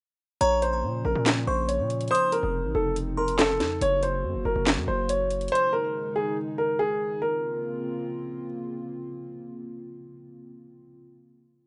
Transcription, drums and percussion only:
0.41 closed hi-hat medium
0.62 closed hi-hat medium
1.26 snare loud
1.26 clap loud
1.26 closed hi-hat medium
1.69 closed hi-hat medium
1.90 closed hi-hat medium
2.01 closed hi-hat soft
2.08 closed hi-hat medium
2.15 closed hi-hat medium
2.32 closed hi-hat medium
2.96 closed hi-hat medium
3.28 closed hi-hat medium
3.39 snare loud
3.39 clap loud
3.39 closed hi-hat medium
3.60 snare medium
3.60 closed hi-hat medium
3.81 closed hi-hat medium
4.03 closed hi-hat medium
4.67 snare loud
4.67 clap loud
4.67 closed hi-hat medium
5.09 closed hi-hat medium
5.30 closed hi-hat medium
5.41 closed hi-hat soft
5.48 closed hi-hat medium
5.55 closed hi-hat medium

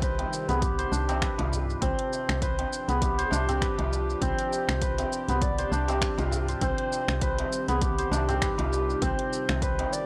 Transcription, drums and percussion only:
0.02 kick loud
0.02 closed hi-hat medium
0.02 shaker soft
0.18 closed hi-hat soft
0.18 darbuka ka medium
0.18 darbuka tek medium
0.33 shaker medium
0.49 closed hi-hat soft
0.49 darbuka dum medium
0.49 shaker soft
0.62 kick loud
0.62 closed hi-hat medium
0.62 shaker soft
0.79 closed hi-hat soft
0.79 shaker soft
0.93 shaker medium
1.09 closed hi-hat soft
1.09 darbuka tek medium
1.09 shaker soft
1.22 finger snap medium
1.22 kick medium
1.22 closed hi-hat medium
1.22 shaker soft
1.38 closed hi-hat soft
1.38 darbuka ka medium
1.38 darbuka tek medium
1.52 darbuka ka medium
1.52 darbuka dum medium
1.52 shaker medium
1.70 shaker soft
1.82 kick loud
1.82 closed hi-hat medium
1.82 shaker soft
1.99 closed hi-hat soft
2.13 darbuka tek soft
2.13 shaker medium
2.29 finger snap medium
2.29 darbuka ka medium
2.29 shaker soft
2.42 kick loud
2.42 closed hi-hat medium
2.42 shaker soft
2.58 closed hi-hat soft
2.58 darbuka ka medium
2.58 darbuka tek medium
2.73 shaker medium
2.89 closed hi-hat soft
2.89 shaker soft
3.02 kick loud
3.02 closed hi-hat medium
3.02 darbuka ka medium
3.02 shaker soft
3.19 closed hi-hat soft
3.19 shaker soft
3.31 darbuka tek medium
3.31 shaker medium
3.48 closed hi-hat soft
3.48 darbuka dum medium
3.48 shaker soft
3.62 finger snap medium
3.62 kick loud
3.62 closed hi-hat medium
3.62 shaker soft
3.78 closed hi-hat soft
3.78 darbuka tek medium
3.91 darbuka ka medium
3.91 shaker medium
4.10 shaker soft
4.22 kick loud
4.22 closed hi-hat medium
4.22 shaker soft
4.39 closed hi-hat soft
4.39 shaker soft
4.51 darbuka tek soft
4.51 shaker medium
4.67 finger snap medium
4.67 darbuka ka medium
4.67 shaker soft
4.82 kick loud
4.82 closed hi-hat medium
4.82 shaker soft
4.98 closed hi-hat soft
4.98 darbuka ka soft
4.98 darbuka tek medium
4.98 shaker soft
5.13 shaker medium
5.28 closed hi-hat soft
5.28 darbuka dum medium
5.28 shaker soft
5.42 kick loud
5.42 closed hi-hat medium
5.42 shaker soft
5.58 closed hi-hat soft
5.58 shaker soft
5.71 darbuka ka soft
5.71 shaker medium
5.88 closed hi-hat soft
5.88 darbuka tek medium
5.88 shaker soft
6.01 finger snap medium
6.01 kick loud
6.01 closed hi-hat medium
6.01 shaker soft
6.18 closed hi-hat soft
6.18 darbuka ka medium
6.18 darbuka tek medium
6.18 shaker soft
6.31 darbuka ka medium
6.31 darbuka dum medium
6.31 shaker medium
6.48 closed hi-hat soft
6.48 shaker soft
6.61 kick loud
6.61 closed hi-hat medium
6.61 shaker soft
6.78 closed hi-hat soft
6.91 darbuka tek soft
6.91 shaker medium
7.08 finger snap medium
7.08 darbuka ka medium
7.08 shaker soft
7.21 kick loud
7.21 closed hi-hat medium
7.21 shaker soft
7.38 closed hi-hat soft
7.38 darbuka ka medium
7.38 darbuka tek medium
7.52 shaker medium
7.68 closed hi-hat soft
7.68 shaker soft
7.82 kick loud
7.82 closed hi-hat medium
7.82 darbuka ka soft
7.82 shaker soft
7.99 closed hi-hat soft
7.99 shaker soft
8.12 darbuka tek medium
8.12 shaker medium
8.29 closed hi-hat soft
8.29 darbuka dum loud
8.29 shaker soft
8.42 finger snap medium
8.42 kick loud
8.42 closed hi-hat medium
8.42 shaker soft
8.58 closed hi-hat soft
8.58 darbuka tek medium
8.72 darbuka ka medium
8.72 shaker medium
8.90 shaker soft
9.02 kick loud
9.02 closed hi-hat medium
9.02 shaker soft
9.19 closed hi-hat soft
9.33 shaker medium
9.49 finger snap medium
9.49 darbuka ka medium
9.49 shaker soft
9.62 kick loud
9.62 closed hi-hat medium
9.62 shaker soft
9.79 closed hi-hat soft
9.79 darbuka ka medium
9.79 darbuka tek medium
9.93 shaker medium

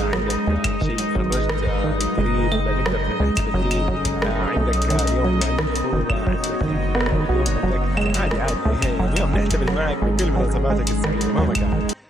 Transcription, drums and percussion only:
0.13 cross-stick loud
0.30 closed hi-hat soft
0.64 kick loud
0.64 closed hi-hat medium
0.64 claves medium
0.81 kick loud
0.98 closed hi-hat medium
1.15 kick loud
1.32 closed hi-hat medium
1.49 cross-stick loud
1.66 kick loud
2.01 closed hi-hat medium
2.52 claves soft
2.86 cross-stick loud
3.37 kick loud
3.37 closed hi-hat medium
3.37 claves medium
3.71 closed hi-hat medium
3.71 claves soft
3.88 kick loud
4.05 kick medium
4.05 closed hi-hat medium
4.22 cross-stick loud
4.73 closed hi-hat soft
4.82 closed hi-hat soft
4.90 closed hi-hat soft
4.99 closed hi-hat medium
5.07 closed hi-hat soft
5.41 closed hi-hat medium
5.58 cross-stick loud
5.76 closed hi-hat soft
6.10 kick loud
6.10 claves medium
6.27 kick loud
6.44 closed hi-hat medium
6.61 kick loud
6.95 cross-stick medium
7.01 cross-stick medium
7.06 cross-stick medium
7.12 kick loud
7.46 closed hi-hat medium
7.97 claves soft
8.01 claves soft
8.06 claves soft
8.10 claves soft
8.14 closed hi-hat medium
8.14 claves soft
8.18 claves soft
8.23 claves soft
8.27 claves soft
8.31 cross-stick loud
8.48 closed hi-hat soft
8.82 kick loud
8.82 closed hi-hat medium
8.82 claves medium
9.16 closed hi-hat soft
9.16 claves soft
9.33 kick loud
9.51 kick medium
9.51 closed hi-hat medium
9.68 cross-stick loud
10.19 closed hi-hat medium
10.87 closed hi-hat medium
11.04 cross-stick loud
11.21 closed hi-hat soft
11.55 kick medium
11.55 closed hi-hat medium
11.55 claves medium
11.61 kick medium
11.66 kick medium
11.72 kick loud
11.78 kick soft
11.83 kick soft
11.89 closed hi-hat soft

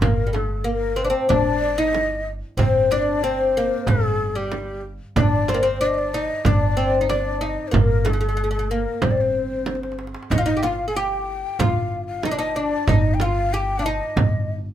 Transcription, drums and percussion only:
0.02 frame drum medium
0.02 darbuka dum medium
0.18 darbuka ka soft
0.35 darbuka tek medium
0.35 frame drum soft
0.51 darbuka ka soft
1.30 darbuka dum medium
1.30 frame drum medium
1.46 darbuka ka soft
1.62 darbuka ka soft
1.93 darbuka tek medium
1.93 frame drum medium
2.58 darbuka dum medium
2.58 frame drum medium
2.75 darbuka ka soft
2.91 darbuka tek medium
2.91 frame drum medium
3.07 darbuka ka soft
3.87 darbuka dum medium
3.87 frame drum medium
4.04 darbuka ka soft
4.20 darbuka ka soft
4.52 darbuka tek medium
4.52 frame drum medium
5.16 darbuka dum medium
5.16 frame drum medium
5.33 darbuka ka soft
5.48 darbuka tek medium
5.48 frame drum medium
6.45 frame drum medium
6.45 darbuka dum medium
6.62 darbuka ka soft
7.10 darbuka tek medium
7.10 frame drum medium
7.73 darbuka dum medium
7.73 frame drum medium
8.05 darbuka tek medium
8.05 frame drum medium
8.22 darbuka ka soft
8.38 darbuka ka soft
9.02 frame drum medium
9.02 darbuka dum medium
9.19 darbuka ka soft
9.35 darbuka ka soft
9.66 darbuka tek soft
9.66 frame drum medium
9.75 darbuka ka medium
9.83 darbuka tek medium
9.92 darbuka ka medium
9.99 darbuka tek medium
10.07 darbuka ka medium
10.14 darbuka tek medium
10.23 darbuka ka medium
10.31 darbuka dum medium
10.31 frame drum medium
10.47 darbuka ka soft
10.63 darbuka tek medium
10.63 frame drum medium
11.59 darbuka dum medium
11.59 frame drum medium
11.76 darbuka ka soft
11.92 darbuka ka soft
12.23 darbuka tek medium
12.23 frame drum medium
12.87 frame drum medium
12.87 darbuka dum medium
13.04 darbuka ka soft
13.20 frame drum medium
13.37 darbuka ka soft
14.16 darbuka dum medium
14.16 frame drum medium
14.33 darbuka ka soft
14.48 darbuka ka soft

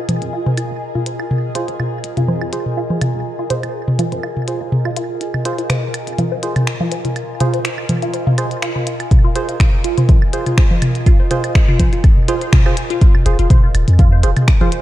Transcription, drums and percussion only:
0.09 closed hi-hat medium
0.09 high tom soft
0.09 low conga medium
0.22 closed hi-hat soft
0.46 high tom medium
0.58 closed hi-hat medium
0.58 claves medium
0.95 high tom soft
1.06 closed hi-hat medium
1.20 claves medium
1.31 high tom medium
1.55 closed hi-hat medium
1.68 closed hi-hat soft
1.80 high tom soft
1.80 claves medium
2.04 closed hi-hat medium
2.17 closed hi-hat soft
2.17 high tom medium
2.28 low conga medium
2.41 claves medium
2.53 closed hi-hat medium
2.66 high tom soft
2.90 low conga medium
3.01 closed hi-hat medium
3.01 high tom medium
3.01 claves medium
3.50 closed hi-hat medium
3.50 high tom soft
3.63 closed hi-hat soft
3.63 claves medium
3.88 high tom medium
3.99 closed hi-hat medium
3.99 low conga medium
4.12 closed hi-hat soft
4.23 claves medium
4.37 high tom soft
4.48 closed hi-hat medium
4.72 high tom medium
4.85 claves medium
4.97 closed hi-hat medium
5.21 closed hi-hat medium
5.34 high tom soft
5.34 claves medium
5.45 closed hi-hat medium
5.58 closed hi-hat soft
5.70 finger snap loud
5.70 closed hi-hat medium
5.70 high tom medium
5.94 closed hi-hat medium
5.94 claves medium
6.07 closed hi-hat soft
6.18 closed hi-hat medium
6.18 high tom soft
6.18 low conga medium
6.43 closed hi-hat medium
6.56 closed hi-hat soft
6.56 high tom medium
6.56 claves medium
6.67 finger snap medium
6.67 closed hi-hat medium
6.81 low conga medium
6.92 closed hi-hat medium
7.05 closed hi-hat soft
7.05 high tom soft
7.16 closed hi-hat soft
7.16 claves medium
7.40 closed hi-hat medium
7.40 high tom medium
7.54 closed hi-hat soft
7.65 finger snap loud
7.65 closed hi-hat medium
7.78 claves medium
7.89 closed hi-hat medium
7.89 high tom soft
7.89 low conga medium
8.02 closed hi-hat soft
8.14 closed hi-hat soft
8.27 high tom medium
8.38 closed hi-hat medium
8.38 claves medium
8.51 closed hi-hat soft
8.62 finger snap medium
8.62 closed hi-hat soft
8.76 high tom soft
8.87 closed hi-hat loud
9.00 closed hi-hat soft
9.00 claves medium
9.11 kick loud
9.11 closed hi-hat medium
9.11 high tom medium
9.36 closed hi-hat medium
9.49 closed hi-hat soft
9.60 finger snap loud
9.60 kick loud
9.60 closed hi-hat medium
9.60 high tom soft
9.60 claves medium
9.84 closed hi-hat loud
9.98 closed hi-hat soft
9.98 high tom medium
10.09 kick loud
10.09 closed hi-hat medium
10.09 low conga medium
10.22 claves medium
10.33 closed hi-hat loud
10.46 closed hi-hat soft
10.46 high tom soft
10.58 finger snap medium
10.58 kick loud
10.58 closed hi-hat soft
10.71 low conga medium
10.82 closed hi-hat loud
10.82 high tom medium
10.82 claves medium
10.95 closed hi-hat soft
11.06 kick loud
11.06 closed hi-hat soft
11.31 closed hi-hat medium
11.31 high tom soft
11.44 closed hi-hat soft
11.44 claves medium
11.55 finger snap medium
11.55 kick loud
11.55 closed hi-hat medium
11.68 high tom medium
11.79 kick medium
11.79 closed hi-hat loud
11.79 low conga medium
11.93 closed hi-hat soft
12.04 kick loud
12.04 closed hi-hat medium
12.04 claves medium
12.17 high tom soft
12.28 closed hi-hat loud
12.41 closed hi-hat soft
12.53 finger snap medium
12.53 kick loud
12.53 closed hi-hat medium
12.53 high tom medium
12.66 claves medium
12.77 closed hi-hat loud
12.90 closed hi-hat soft
13.01 kick loud
13.01 closed hi-hat medium
13.15 high tom soft
13.15 claves medium
13.26 closed hi-hat medium
13.39 closed hi-hat soft
13.50 kick loud
13.50 closed hi-hat medium
13.50 high tom medium
13.75 closed hi-hat loud
13.75 claves medium
13.88 closed hi-hat soft
13.99 kick loud
13.99 closed hi-hat medium
13.99 high tom soft
13.99 low conga medium
14.23 closed hi-hat medium
14.37 closed hi-hat soft
14.37 high tom medium
14.37 claves medium
14.48 finger snap loud
14.48 kick loud
14.48 closed hi-hat medium
14.61 low conga medium
14.72 closed hi-hat medium

